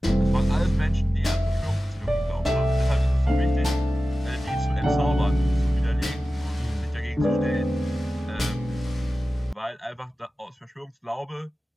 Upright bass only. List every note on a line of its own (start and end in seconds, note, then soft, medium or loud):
0.05 1.62 F1 medium
1.66 2.03 G1 soft
2.04 2.42 E1 medium
2.45 4.42 C2 medium
4.46 4.81 C2 medium
4.82 5.98 B1 medium
6.01 7.17 D2 medium
7.20 8.35 E2 medium
8.37 9.53 B1 medium